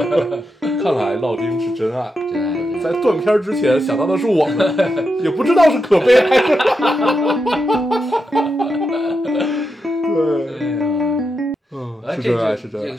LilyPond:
\new Staff \with { instrumentName = "Tine electric piano" } { \time 5/4 \key d \lydian \tempo 4 = 156 eis'4 r8 d'8 g'8 eis'4 e'4 r8 | r8 eis'8 d'8 e'8 eis'8 eis'4 r8 d'8 c'8 | cis'4 r8 d'4 e'8 fis'4 d'4 | r8 fis'8 fis'4 r8 d'8 d'8 d'8 b8 d'8 |
b4 r8 cis'4 d'8 e'4 d'4 | r8 e'8 e'4 r8 d'8 d'8 d'8 b8 cis'8 | }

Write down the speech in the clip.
看来烙丁是真爱。”真爱真爱。在断片儿之前想到的是我们，也不知道是可悲还是。对，哎呀，嗯，是真爱，是这真爱。